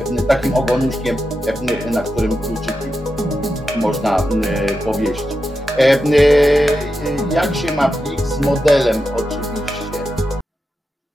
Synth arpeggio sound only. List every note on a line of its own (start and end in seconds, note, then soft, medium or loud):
0.06 0.11 G#4 medium
0.18 0.23 G#4 loud
0.31 0.34 B4 medium
0.43 0.48 G#4 medium
0.56 0.59 G#5 medium
0.68 0.73 D#5 loud
0.81 0.88 G#4 medium
0.93 1.01 G#4 medium
1.06 1.09 B4 loud
1.18 1.23 G#4 loud
1.31 1.34 D#4 loud
1.43 1.48 G#4 medium
1.68 1.73 D#5 loud
1.81 1.86 D#4 medium
1.93 2.01 B4 medium
2.06 2.11 G#4 loud
2.18 2.23 G#4 loud
2.31 2.34 B4 medium
2.43 2.48 G#4 medium
2.56 2.59 G#5 medium
2.68 2.73 D#5 loud
2.81 2.88 G#4 medium
2.93 3.01 G#4 medium
3.06 3.09 B4 loud
3.18 3.23 G#4 loud
3.31 3.34 D#4 medium
3.43 3.48 G#4 medium
3.68 3.73 D#5 loud
3.81 3.86 D#4 medium
3.93 4.01 B4 medium
4.06 4.11 G#4 medium
4.18 4.23 G#4 loud
4.31 4.34 B4 medium
4.43 4.48 G#4 medium
4.56 4.59 G#5 medium
4.68 4.73 D#5 loud
4.81 4.88 G#4 medium
4.93 5.01 G#4 medium
5.06 5.09 B4 loud
5.18 5.23 G#4 loud
5.31 5.34 D#4 loud
5.43 5.48 G#4 medium
5.68 5.73 D#5 loud
5.81 5.86 D#4 medium
5.93 6.01 B4 medium
6.06 6.11 G#4 loud
6.18 6.23 G#4 loud
6.31 6.34 B4 medium
6.43 6.48 G#4 medium
6.56 6.59 G#5 medium
6.68 6.73 D#5 loud
6.81 6.88 G#4 medium
7.06 7.09 B4 loud
7.18 7.23 G#4 loud
7.31 7.34 D#4 loud
7.43 7.48 G#4 medium
7.56 7.63 G#4 medium
7.68 7.73 D#5 loud
7.81 7.86 D#4 medium
7.93 8.01 B4 medium
8.06 8.11 G#4 loud
8.18 8.23 G#4 loud
8.31 8.34 B4 medium
8.43 8.48 G#4 medium
8.56 8.59 G#5 medium
8.68 8.73 D#5 loud
8.81 8.88 G#4 medium
9.06 9.09 B4 loud
9.18 9.23 G#4 loud
9.31 9.34 D#4 loud
9.43 9.48 G#4 medium
9.56 9.63 G#4 medium
9.68 9.73 D#5 loud
9.81 9.86 D#4 medium
9.93 10.01 B4 medium
10.06 10.11 G#4 loud
10.18 10.23 G#4 loud
10.31 10.34 B4 medium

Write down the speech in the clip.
takim ogonuśkiem, na którym kluczyki można powiesić. Jak się ma plik z modelem, oczywiście.